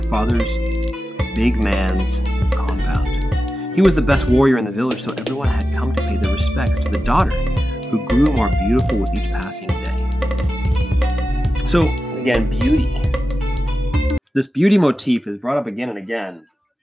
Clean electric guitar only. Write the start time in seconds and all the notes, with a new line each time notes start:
0.13 A4
0.34 D5
0.40 C5
0.93 B4
1.19 A4
1.72 F#4
1.99 B4
2.26 A4
2.79 F#4
3.05 A4
3.32 F#4
4.11 D4
5.44 G4
5.97 F4
6.24 D5
7.30 C5
7.57 B4
8.10 A4
8.36 F5
9.16 F4
9.69 A4
10.49 A4
10.75 B4
11.02 F#4
11.55 B4
11.82 A4
12.61 B4
13.41 A4
13.68 B4
13.94 C5